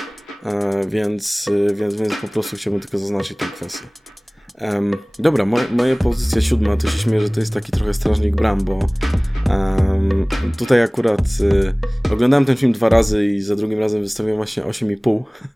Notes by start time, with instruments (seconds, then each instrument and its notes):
0.18 closed hi-hat
0.50 closed hi-hat
0.61 closed hi-hat
0.72 closed hi-hat
0.82 closed hi-hat
1.04 closed hi-hat
1.26 closed hi-hat
1.47 cross-stick
1.69 closed hi-hat
1.90 closed hi-hat
1.98 closed hi-hat
2.05 closed hi-hat
2.12 snare, clap, closed hi-hat
2.19 closed hi-hat
2.26 closed hi-hat
2.34 closed hi-hat
2.55 closed hi-hat
2.88 closed hi-hat
3.20 cross-stick
3.41 snare, clap, closed hi-hat
3.63 closed hi-hat
3.95 closed hi-hat
4.06 closed hi-hat
4.17 closed hi-hat
4.28 closed hi-hat
4.49 closed hi-hat
4.71 closed hi-hat
4.93 cross-stick
5.14 closed hi-hat
5.36 closed hi-hat
5.57 snare, clap
5.79 cross-stick, snare, open hi-hat
6.01 808-style bass D1, kick, closed hi-hat
6.22 808-style bass D2
6.33 808-style bass D2, kick, closed hi-hat
6.65 cross-stick
6.87 snare, clap, closed hi-hat
6.98 808-style bass A2
7.08 closed hi-hat
7.41 closed hi-hat
7.52 closed hi-hat
7.62 closed hi-hat
7.73 808-style bass D1, kick, closed hi-hat
7.95 808-style bass D#1, closed hi-hat
8.06 808-style bass D2, kick
8.16 closed hi-hat
8.38 cross-stick
8.49 808-style bass F1
8.60 closed hi-hat
8.81 808-style bass D1, kick, closed hi-hat
8.88 closed hi-hat
8.96 closed hi-hat
9.03 808-style bass D2, snare, clap, closed hi-hat
9.10 808-style bass D1, kick, closed hi-hat
9.17 closed hi-hat
9.24 closed hi-hat
9.35 808-style bass A1
9.46 808-style bass D#1, kick, closed hi-hat
9.68 808-style bass F1
9.78 808-style bass D#2, kick, closed hi-hat
10.11 cross-stick
10.21 808-style bass F1
10.32 snare, clap, closed hi-hat
10.38 808-style bass D#2
10.54 closed hi-hat
10.86 closed hi-hat
10.97 closed hi-hat
11.08 closed hi-hat
11.18 808-style bass D#1, kick, closed hi-hat
11.40 808-style bass D#2, closed hi-hat
11.51 808-style bass D#1, kick
11.62 closed hi-hat
11.83 cross-stick
12.05 kick, snare
12.91 808-style bass D1, kick, closed hi-hat